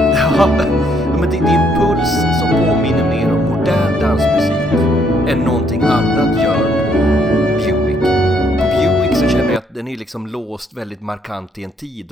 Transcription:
0.00 0.29 D2 medium
0.00 0.30 D2 soft
0.00 0.28 D3 soft
0.00 0.29 F#3 soft
0.00 0.29 A3 soft
0.00 0.30 D4 soft
0.00 0.31 A4 soft
0.00 0.35 E5 loud
0.30 0.66 D2 medium
0.30 0.67 D2 medium
0.30 0.67 C#3 soft
0.30 0.65 D3 medium
0.30 0.66 B3 medium
0.30 0.68 F#4 medium
0.34 0.69 D5 medium
0.66 1.03 D2 soft
0.66 1.03 D2 medium
0.66 1.02 D3 soft
0.66 1.03 B3 soft
0.66 1.03 C#4 soft
0.66 1.04 F#4 soft
0.66 1.03 B4 medium
1.05 1.40 D2 medium
1.05 1.40 D2 soft
1.05 1.40 D3 soft
1.05 1.40 B3 soft
1.05 1.41 C#4 soft
1.05 1.41 F#4 soft
1.40 1.76 E2 medium
1.40 1.77 E2 medium
1.40 1.74 E3 medium
1.40 1.75 B3 medium
1.40 1.77 D4 medium
1.40 1.78 G#4 medium
1.40 1.76 G#5 medium
1.75 2.13 B1 soft
1.75 2.13 B1 medium
1.75 2.13 B2 soft
1.75 2.11 E3 soft
1.75 2.12 B3 soft
1.75 2.13 D4 soft
1.75 2.13 G#4 soft
1.98 2.52 F#5 medium
2.12 2.49 E2 soft
2.12 2.50 E2 medium
2.12 2.14 E3 soft
2.12 2.47 E3 soft
2.12 2.49 B3 soft
2.12 2.50 D4 soft
2.12 2.50 G#4 soft
2.49 2.86 A1 medium
2.49 2.86 A2 medium
2.49 2.84 E3 medium
2.49 2.86 A3 medium
2.49 2.86 C#4 soft
2.49 2.88 E5 medium
2.53 2.87 A4 medium
2.86 3.23 E1 soft
2.86 3.23 E1 medium
2.86 3.23 E2 soft
2.86 3.21 E3 soft
2.86 3.22 A3 soft
2.86 3.23 C#4 soft
2.86 3.24 A4 soft
2.86 3.23 C#5 medium
3.22 3.60 A1 soft
3.22 3.60 A1 medium
3.22 3.60 A2 soft
3.22 3.59 E3 soft
3.22 3.58 A3 soft
3.22 3.60 C#4 soft
3.22 3.61 A4 soft
3.58 3.96 G1 medium
3.58 3.97 G1 medium
3.58 3.96 G2 medium
3.58 3.95 G3 medium
3.58 3.96 A3 soft
3.58 3.96 D4 medium
3.62 3.97 A4 medium
3.62 3.98 D5 medium
3.97 4.34 D2 soft
3.97 4.34 D2 medium
3.97 4.34 D3 soft
3.97 4.32 G3 soft
3.97 4.33 A3 soft
3.97 4.34 D4 soft
4.01 4.35 A4 soft
4.18 4.40 E5 medium
4.34 4.70 G1 medium
4.34 4.70 G1 soft
4.34 4.70 G2 soft
4.34 4.69 G3 soft
4.34 4.70 A3 soft
4.34 4.71 D4 soft
4.38 4.71 A4 soft
4.38 4.75 D5 medium
4.70 5.06 E2 medium
4.70 5.07 E2 medium
4.70 5.05 E3 medium
4.70 5.06 G3 medium
4.70 5.07 B3 medium
4.70 5.28 B4 medium
4.75 5.08 G4 medium
5.06 5.43 B1 medium
5.06 5.43 B1 soft
5.06 5.43 B2 soft
5.06 5.42 E3 soft
5.06 5.43 G3 soft
5.06 5.44 B3 soft
5.11 5.44 G4 soft
5.44 5.80 E2 medium
5.44 5.80 E2 soft
5.44 5.80 E3 soft
5.44 5.80 G3 soft
5.44 5.80 B3 soft
5.44 5.81 G4 soft
5.80 6.16 A1 medium
5.80 6.16 A2 medium
5.80 6.15 D3 medium
5.80 6.16 E3 medium
5.80 6.17 A3 medium
5.80 6.15 F#5 loud
5.84 6.17 E4 medium
6.16 6.52 A1 medium
6.16 6.53 A1 soft
6.16 6.53 A2 soft
6.16 6.52 C#3 soft
6.16 6.53 E3 soft
6.16 6.53 A3 soft
6.16 6.54 E4 soft
6.36 6.55 E5 medium
6.53 6.89 E1 medium
6.53 6.90 E1 soft
6.53 6.90 E2 soft
6.53 6.88 C#3 soft
6.53 6.89 E3 soft
6.53 6.90 A3 soft
6.53 6.94 C#5 medium
6.58 6.91 E4 soft
6.91 7.26 D2 medium
6.91 7.27 D2 medium
6.91 7.26 D3 medium
6.91 7.26 F#3 medium
6.91 7.27 A3 medium
6.91 7.27 F#4 medium
6.91 7.83 D5 medium
7.28 7.62 A1 medium
7.28 7.64 A1 soft
7.28 7.63 A2 soft
7.28 7.62 D3 soft
7.28 7.63 F#3 soft
7.28 7.64 A3 soft
7.32 7.65 F#4 soft
7.65 7.99 D2 medium
7.65 8.00 D2 soft
7.65 8.00 D3 soft
7.65 8.00 F#3 soft
7.65 8.00 A3 soft
7.65 8.01 F#4 soft
8.00 8.37 F#1 medium
8.00 8.37 F#2 medium
8.00 8.36 C#3 medium
8.00 8.37 F#3 medium
8.00 8.37 A#3 soft
8.00 8.38 F#4 medium
8.00 8.36 F#5 medium
8.37 8.73 C#2 medium
8.37 8.74 C#2 soft
8.37 8.72 C#3 soft
8.37 8.73 F#3 soft
8.37 8.74 A#3 soft
8.37 8.74 F#4 soft
8.59 9.17 E5 medium
8.74 9.09 F#1 medium
8.74 9.10 F#2 soft
8.74 9.09 C#3 soft
8.74 9.10 F#3 soft
8.74 9.10 A#3 soft
8.74 9.11 F#4 soft
9.09 9.46 B1 medium
9.09 9.46 B2 medium
9.09 9.45 D3 medium
9.09 9.46 A3 medium
9.09 9.47 B3 medium
9.14 9.47 F#4 medium
9.14 9.52 D5 medium
9.47 9.56 F#1 soft
9.47 9.56 F#1 medium
9.47 9.56 F#2 soft
9.47 9.56 D3 soft
9.47 9.56 A3 soft
9.47 9.56 B3 soft
9.47 9.56 F#4 soft
9.47 9.56 B4 medium

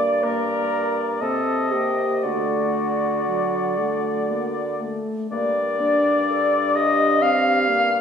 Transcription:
0.00 1.17 G2 medium
0.00 0.20 A#3 medium
0.00 0.19 D5 medium
0.00 0.25 D5 medium
0.00 0.25 D6 medium
0.23 1.23 A#3 soft
0.23 1.04 A#4 medium
0.23 1.22 D5 soft
0.23 1.23 A#5 medium
1.21 2.26 C3 soft
1.21 1.74 C4 soft
1.21 1.73 A4 medium
1.21 2.25 D#5 medium
1.21 1.72 A5 soft
1.72 2.24 A#3 soft
1.72 2.26 G4 medium
1.72 2.25 G5 soft
2.24 4.99 D3 soft
2.24 3.16 A3 soft
2.24 4.83 F#4 medium
2.24 4.99 D5 soft
2.24 4.82 F#5 soft
3.29 3.81 F#3 soft
3.79 4.30 A3 soft
4.30 4.82 A#3 soft
4.81 5.30 A3 soft
5.31 8.01 G2 medium
5.31 5.82 A#3 soft
5.31 6.31 A#4 soft
5.31 6.78 D5 medium
5.31 6.72 D5 medium
5.80 7.24 D4 soft
6.29 6.78 A4 soft
6.76 8.01 G4 medium
6.76 7.24 D#5 medium
7.22 7.70 C4 medium
7.22 8.01 F5 medium
7.68 8.01 A#3 medium

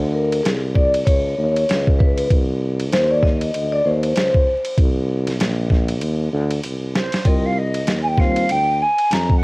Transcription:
0.00 0.42 D2 loud
0.13 0.45 A#4 medium
0.32 ride medium
0.43 1.04 C2 medium
0.43 0.58 G#4 medium
0.43 snare loud
0.43 hi-hat pedal medium
0.43 ride medium
0.75 0.89 D5 medium
0.75 kick medium
0.94 ride medium
1.05 1.36 C#2 medium
1.05 2.02 C#5 medium
1.05 kick medium
1.05 ride medium
1.38 1.67 D#2 loud
1.56 ride medium
1.69 2.28 C#2 loud
1.69 snare loud
1.69 hi-hat pedal medium
1.69 ride medium
1.87 kick medium
1.99 2.28 B4 medium
1.99 kick loud
2.17 ride medium
2.30 2.94 C2 loud
2.30 kick loud
2.30 ride medium
2.80 ride medium
2.92 3.51 D#2 loud
2.92 3.11 C5 medium
2.92 snare loud
2.92 hi-hat pedal medium
2.92 ride medium
3.11 3.22 D5 loud
3.23 3.74 D#5 loud
3.23 kick medium
3.23 snare soft
3.41 ride medium
3.54 3.84 D2 medium
3.54 ride medium
3.72 3.86 D5 loud
3.85 4.15 D#2 loud
3.85 4.74 C5 medium
4.03 ride soft
4.16 4.50 C#2 medium
4.16 snare loud
4.16 hi-hat pedal medium
4.16 ride medium
4.34 kick loud
4.65 ride medium
4.78 5.41 C2 loud
4.78 kick loud
4.78 ride medium
5.27 snare soft
5.27 ride medium
5.40 6.03 A#1 loud
5.40 snare loud
5.40 hi-hat pedal soft
5.40 ride medium
5.70 kick medium
5.70 snare soft
5.88 ride medium
6.01 6.31 D#2 loud
6.01 ride medium
6.33 6.62 D2 loud
6.51 ride medium
6.64 7.10 C2 medium
6.64 hi-hat pedal soft
6.64 ride medium
6.95 7.28 C5 medium
6.95 snare loud
7.12 7.18 C2 soft
7.12 snare loud
7.12 ride medium
7.25 7.89 C2 medium
7.25 7.48 G3 medium
7.25 7.49 C4 medium
7.25 7.49 F4 medium
7.25 7.49 A#4 medium
7.25 7.47 D#5 medium
7.25 kick loud
7.25 ride medium
7.45 7.59 F5 medium
7.58 8.02 D#5 medium
7.74 ride medium
7.87 8.46 D#2 medium
7.87 snare loud
7.87 hi-hat pedal soft
7.87 ride medium
8.02 8.09 G#5 medium
8.07 8.21 G5 medium
8.18 8.41 G3 medium
8.18 8.41 C4 medium
8.18 8.42 F4 medium
8.18 8.42 C5 medium
8.18 8.52 F5 medium
8.18 kick medium
8.18 snare soft
8.36 ride medium
8.49 8.83 D2 medium
8.49 8.83 G5 loud
8.49 ride medium
8.82 9.14 G#5 medium
8.98 ride soft
9.11 9.43 F2 medium
9.11 9.36 A#5 medium
9.11 snare loud
9.11 hi-hat pedal medium
9.11 ride medium
9.30 kick medium
9.36 9.43 F#5 medium

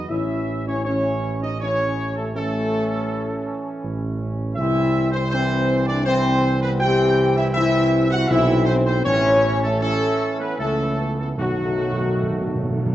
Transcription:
0.08 3.52 A1 medium
0.08 0.85 E3 medium
0.08 0.82 C#4 medium
0.08 0.62 E4 medium
0.08 0.66 E5 medium
0.67 0.84 C#4 medium
0.67 0.83 C#5 medium
0.85 1.57 E3 medium
0.85 1.38 C#4 medium
0.85 1.57 C#4 medium
0.85 1.37 C#5 loud
1.42 1.51 D#4 medium
1.42 1.59 D#5 medium
1.60 2.18 E3 medium
1.60 2.18 C#4 medium
1.60 2.13 C#4 medium
1.60 2.12 C#5 loud
2.16 2.34 A3 medium
2.16 2.24 A4 medium
2.35 4.54 E3 medium
2.35 3.80 A3 loud
2.35 4.54 C#4 medium
2.35 3.80 A4 loud
3.84 4.59 A1 medium
4.55 8.30 C2 medium
4.55 5.28 E3 medium
4.55 5.28 C4 medium
4.55 5.08 E5 loud
4.60 5.11 E4 loud
5.12 5.22 C4 loud
5.12 5.28 C5 loud
5.29 6.02 E3 loud
5.29 6.03 C4 medium
5.29 5.84 C4 loud
5.29 5.82 C5 loud
5.87 6.05 D4 loud
5.87 6.04 D5 loud
6.05 6.77 E3 medium
6.05 6.58 C4 loud
6.05 6.77 C4 loud
6.05 6.57 C5 loud
6.62 6.81 B3 loud
6.62 6.70 B4 loud
6.80 7.52 E3 loud
6.80 7.52 C4 medium
6.80 7.37 G4 loud
6.80 7.32 G5 loud
7.36 7.54 E4 loud
7.36 7.45 E5 loud
7.53 8.27 E3 loud
7.53 8.26 C4 loud
7.53 8.08 E4 loud
7.53 8.07 E5 loud
8.11 8.29 F#4 loud
8.11 8.29 F#5 loud
8.28 9.02 B1 loud
8.28 9.01 E3 loud
8.28 9.01 C4 loud
8.28 8.66 E4 loud
8.28 8.67 E5 loud
8.65 8.74 C5 loud
8.69 8.86 C4 loud
8.85 9.03 C5 loud
8.89 9.06 C4 loud
9.04 10.26 A1 medium
9.04 9.63 E3 loud
9.04 9.63 C#4 medium
9.04 9.59 C#4 loud
9.04 9.58 C#5 loud
9.62 9.81 A3 medium
9.62 9.79 A4 loud
9.80 10.54 E3 medium
9.80 10.54 C#4 medium
9.80 10.35 A4 loud
9.85 10.37 A3 loud
10.39 10.59 B3 medium
10.39 10.59 B4 loud
10.58 11.34 C#2 medium
10.58 11.33 E3 medium
10.58 11.14 A3 loud
10.58 10.95 C#4 medium
10.58 11.13 A4 loud
10.98 11.38 B3 medium
11.18 11.27 A3 medium
11.18 11.27 A4 medium
11.37 12.94 B1 medium
11.37 11.45 B2 soft
11.37 12.94 D#3 medium
11.37 12.94 F#3 loud
11.37 12.94 A3 medium
11.37 12.93 F#4 loud
11.46 11.52 B2 soft
11.53 11.60 B2 soft
11.61 11.67 B2 soft
11.69 11.75 B2 soft
11.76 11.83 B2 soft
11.84 11.90 B2 soft
11.92 11.99 B2 medium
12.00 12.06 B2 soft
12.07 12.14 B2 medium
12.15 12.22 B2 medium
12.23 12.30 B2 medium
12.31 12.38 B2 medium
12.39 12.46 B2 medium
12.47 12.54 B2 medium
12.55 12.62 B2 medium
12.63 12.69 B2 medium
12.70 12.77 B2 medium
12.78 12.85 B2 medium
12.86 12.93 B2 medium

